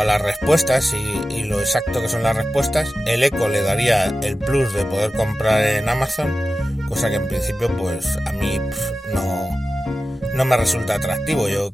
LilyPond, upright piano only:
\new Staff \with { instrumentName = "Upright piano" } { \time 4/4 \key bes \minor \tempo 4 = 165 r4 <des' f' bes'>8 r4. <des' f' bes'>8 r8 | r4 <des' f' bes'>8 r4. <des' f' bes'>8 r8 | r4 <des' f' bes'>8 r4. <des' f' aes'>8 r8 | r4 <des' f' bes'>8 r4. <des' f' des''>8 r8 |
r4 <des' f' bes'>8 r4. <des' f' bes'>8 r8 | r4 <des' f' bes'>8 r4. <des' f' bes'>8 r8 | r4 <des' f' bes'>8 r4. <des' f' bes'>8 r8 | r4 <des' f' bes'>8 r4. <des' f' bes'>8 r8 | }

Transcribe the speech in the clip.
a las respuestas y, lo exacto que son las respuestas, el Echo le daría el plus de poder comprar en Amazon, cosa que en principio pues a mí no, no me resulta atractivo. Yo